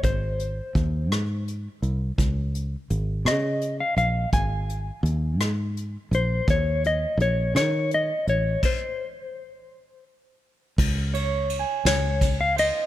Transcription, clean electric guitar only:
\new Staff \with { instrumentName = "Clean electric guitar" } { \time 6/8 \key des \major \tempo 4. = 56 c''2 r4 | r4. ees''8. f''16 f''8 | aes''2 r8 c''8 | des''8 ees''8 des''8 des''8 ees''8 des''8 |
c''2 r4 | r4. des''8. f''16 ees''8 | }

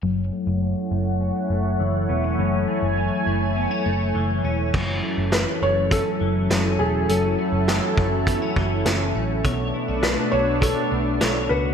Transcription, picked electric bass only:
\new Staff \with { instrumentName = "Picked electric bass" } { \clef bass \time 4/4 \key fis \minor \tempo 4 = 102 fis,,8 r16 fis,,8 r16 fis,,8. r16 fis,,8 fis,,8 e,,8 | fis,,8 r16 fis,,8 r16 fis,,8. r16 fis,,8 fis,,8 e,,8 | fis,,8 r16 fis,,8 r16 fis,,8. r16 fis,,8 fis,,8 e,,8 | fis,,8 r16 fis,,8 r16 fis,,8. r16 fis,,8 fis,,8 a,,8 |
b,,8 r16 b,,8 r16 b,,8. r16 b,,8 b,,8 cis,8 | }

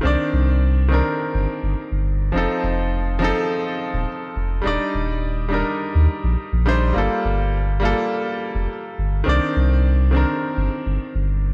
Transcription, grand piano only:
\new Staff \with { instrumentName = "Grand piano" } { \time 4/4 \key c \dorian \tempo 4 = 104 <ees c' d' d''>4. <ees c' d' bes'>2~ <ees c' d' bes'>8 | <f c' ees' a'>4. <f c' ees' a'>2~ <f c' ees' a'>8 | <g d' ees' d''>4. <g d' ees' bes'>2 <g d' ees' c''>8 | <g bes f' a'>4. <g bes f' a'>2~ <g bes f' a'>8 |
<ees c' d' d''>4. <ees c' d' bes'>2~ <ees c' d' bes'>8 | }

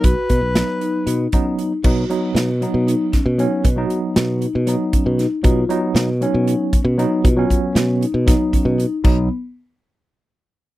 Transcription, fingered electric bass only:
\new Staff \with { instrumentName = "Fingered electric bass" } { \clef bass \time 7/8 \key b \lydian \tempo 4 = 117 b,,16 r16 b,16 b,,8 r8. b,8 r4 | b,8 r8 b,8. b,8 r8 b,8 r16 | b,8 r8 b,8. b,8 r8 b,8 r16 | b,8 r8 b,8. b,8 r8 b,8 r16 |
b,8 r8 b,8. b,8 r8 b,8 r16 | b,,8 r2. | }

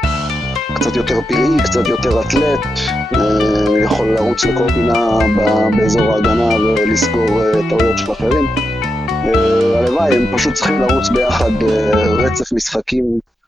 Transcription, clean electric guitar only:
\new Staff \with { instrumentName = "Clean electric guitar" } { \time 6/8 \key d \mixolydian \tempo 4. = 77 e''8 d''8 c''8 b'8 a'8 fis'8 | e''8 d''8 c''8 b'8 a'8 fis'8 | e''8 d''8 c''8 b'8 a'8 fis'8 | e''8 d''8 c''8 b'8 a'8 fis'8 |
e''8 d''8 c''8 b'8 a'8 fis'8 | e''8 d''8 c''8 b'8 a'8 fis'8 | e''8 d''8 c''8 b'8 a'8 fis'8 | e''8 d''8 c''8 b'8 a'8 fis'8 | }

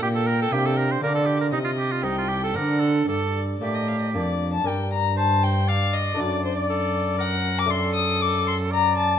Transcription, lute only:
<<
  \new Staff \with { instrumentName = "Lute" } { \time 3/4 \key g \minor \tempo 4 = 118 r4 <bes d'>4 <bes d'>4 | r4 <c' ees'>4 <c' d'>4 | r4 <bes d'>4 <bes d'>4 | <d' bes'>2. |
<a d' d''>2. | <a d' d''>2. | }
  \new Staff \with { instrumentName = "Lute" } { \clef bass \time 3/4 \key g \minor bes,4 c4 d4 | c4 r4 d4 | g,4 a,4 f,4 | g,2. |
fis,2.~ | fis,2. | }
>>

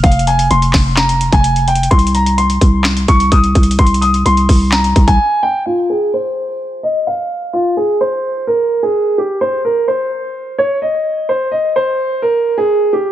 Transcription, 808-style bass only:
\new Staff \with { instrumentName = "808-style bass" } { \clef bass \time 4/4 \key f \minor \tempo 4 = 128 f,,4 f,,8 f,,4~ f,,16 f,,4~ f,,16 | c,4. c,4 c,8 c,8 c,8 | c,4 c,8 c,4 c,8 r4 | r1 |
r1 | r1 | r1 | }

